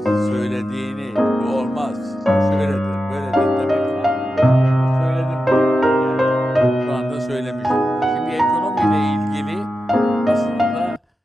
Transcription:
\new Staff \with { instrumentName = "Felt piano" } { \time 6/8 \key aes \major \tempo 4. = 55 << { c''4. ees''4. | des''4. f''8 ees''8 f''8 | ees''4. c''8 bes'8 c''8 | dis''4. gis''8 fis''8 bes''8 |
aes''4. f''8 ees''8 f''8 | } \\ { aes,4. <bes c' aes'>4. | g,4. <des' ees' g'>4. | c4. <c' ees' g'>4. | b,4. <b dis' gis'>4. |
aes,4. <bes c' aes'>4. | } >> }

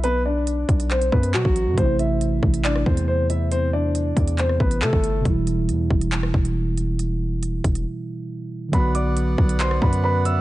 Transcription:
<<
  \new Staff \with { instrumentName = "Accordion" } { \time 4/4 \key b \phrygian \tempo 4 = 138 r1 | r1 | r1 | r1 |
r1 | <b b' d'' fis''>1 | }
  \new Staff \with { instrumentName = "Grand piano" } { \time 4/4 \key b \phrygian <b b'>8 <d' d''>4. <c' c''>8 <b b'>8 <fis fis'>4 | <c' c''>8 <e' e''>4. <d' d''>8 <c' c''>8 <c' c''>8 <e' e''>8 | <c' c''>8 <d' d''>4. <c' c''>8 <b b'>8 <a a'>4 | r1 |
r1 | <b' b''>8 <d'' d'''>4. <c'' c'''>8 <b' b''>8 <b' b''>8 <e'' e'''>8 | }
  \new Staff \with { instrumentName = "Tine electric piano" } { \clef bass \time 4/4 \key b \phrygian r1 | <c e a e'>1~ | <c e a e'>1 | <b, e g e'>1~ |
<b, e g e'>1 | <d fis b fis'>1 | }
  \new Staff \with { instrumentName = "808-style bass" } { \clef bass \time 4/4 \key b \phrygian b,,4. b,,4 fis,8 b,16 a,,8 fis,16 | a,,4. a,,4 e,4.~ | e,4. e,4 a,,8 c16 g,,8. | e,,4 e,8 e,,4 e,,4.~ |
e,,4. e,,8 r2 | b,,4. b,,4 fis,4. | }
  \new DrumStaff \with { instrumentName = "Drums" } \drummode { \time 4/4 hh4 hh8 <hh bd>16 hh16 <hc hh>16 hh16 bd16 hh16 hc16 bd16 hh8 | <hh bd>8 hh8 hh8 bd16 hh16 <hc hh>16 ss16 bd16 hh16 r8 hh8 | hh4 hh8 <hh bd>16 hh16 <hc hh>16 ss16 bd16 hh16 hc16 bd16 hh8 | <hh bd>8 hh8 hh8 bd16 hh16 <hc hh>16 ss16 bd16 hh16 r8 hh8 |
hh4 hh8 <hh bd>16 hh16 r4 r4 | <hh bd>8 hh8 hh8 bd16 hh16 <hc hh>16 ss16 bd16 hh16 r8 hh8 | }
>>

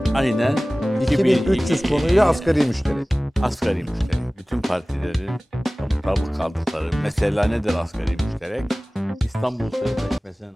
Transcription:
<<
  \new Staff \with { instrumentName = "Soft synth lead" } { \time 4/4 \key a \major \tempo 4 = 118 d''4. c''2 r8 | r1 | r1 | r1 |
r2. c''8 d''8 | }
  \new Staff \with { instrumentName = "Tine electric piano" } { \time 4/4 \key a \major <a c' g' b'>8 <a c' g' b'>4 r4 <a c' g' c''>4 r8 | r1 | r1 | r1 |
r1 | }
  \new Staff \with { instrumentName = "String machine" } { \time 4/4 \key a \major <c c' g'>1 | r1 | r1 | r1 |
r1 | }
  \new Staff \with { instrumentName = "Clean electric guitar" } { \time 4/4 \key a \major a16 r8 b16 b16 r8 c'16 r16 b16 r16 a16 r16 cis'16 r16 c'16 | cis'16 r16 b16 r8. gis16 r8. gis16 r16 b16 r8 cis'16 | b16 r8 b16 d'16 r8 d'16 r16 cis'16 r16 b16 r16 cis'16 r16 d'16 | d'16 r16 b16 r8. a16 r8. a16 r16 b16 r8 c'16 |
a16 r8 b16 c'16 r8 c'16 r16 e'16 r16 cis'16 r16 c'16 r16 c'16 | }
  \new Staff \with { instrumentName = "Analog synth bass" } { \clef bass \time 4/4 \key a \major a,,8 r16 a,16 r16 a,,16 a,8 b,,16 r16 a,16 c,16 e,16 r16 a,,16 b,,16 | cis,8. e,16 r16 cis,16 cis8 cis,8 cis,8 e,8 a,,8 | b,,8 r16 b,,16 r8 cis,8 b,16 b,16 r16 b,,16 r16 cis,16 d,16 bis,,16 | d,8. e,16 r16 d,16 d8 d,8 d,8 e,8 a,,8 |
a,,8 r16 a,,16 r8 g,8 a,16 a,16 r16 a,,16 r16 b,,16 a,,16 b,,16 | }
  \new DrumStaff \with { instrumentName = "Drums" } \drummode { \time 4/4 <hh bd>8 hh8 <hc hh sn>16 hh16 hh8 <bd sn>8 sn8 sn16 sn16 sn16 sn16 | <hh bd>8 hh8 <hc hh sn>16 hh16 <hh bd>8 <hh bd>8 <hh bd>8 <hc hh sn>8 hh16 <hh bd>16 | <hh bd>8 hh8 <hc hh sn>16 hh16 hh8 <hh bd>8 hh8 <hc hh sn>8 <hh bd>8 | <hh bd>8 hh8 <hc hh sn>16 hh16 <hh bd>8 <hh bd>8 <hh bd>8 <hc hh sn>8 hh16 <hh bd>16 |
<hh bd>8 hh8 <hc hh sn>16 hh16 hh8 <hh bd>8 hh8 sn16 sn16 sn16 sn16 | }
>>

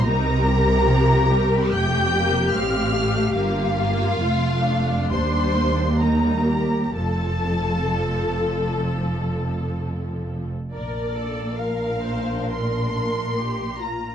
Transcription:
<<
  \new Staff \with { instrumentName = "Violin section" } { \time 4/4 \key bes \major \tempo 4 = 68 bes''2 g'''4 f'''4 | f''2 c'''4 bes''4 | a''2. r4 | d''4 f''4 c'''4. bes''8 | }
  \new Staff \with { instrumentName = "Violin section" } { \time 4/4 \key bes \major bes'2 g''4 f''4 | f'2 c''4 bes'4 | a'2. r4 | <d' bes'>1 | }
  \new Staff \with { instrumentName = "Viola section" } { \time 4/4 \key bes \major << { ees'8 g'2.~ g'8~ | g'4 f'8 d'4. ees'8 g'8 | a'2.~ a'8. r16 | bes'8 a'8 bes'8 c''8 bes'8 bes'8 g'8 f'8 | } \\ { g4 f8 g8 a8 bes8 c'8 a8 | bes8 bes8 a4 g4 g4 | f2.~ f8. r16 | r1 | } >> }
  \new Staff \with { instrumentName = "Cello section" } { \clef bass \time 4/4 \key bes \major c2 f,4 a,4 | g,4 f,4 ees,2 | f,2.~ f,8. r16 | bes,1 | }
  \new Staff \with { instrumentName = "Double bass section" } { \clef bass \time 4/4 \key bes \major c,2 f,,4 a,,4 | g,,4 f,,4 ees,2 | f,,2.~ f,,8. r16 | bes,,1 | }
>>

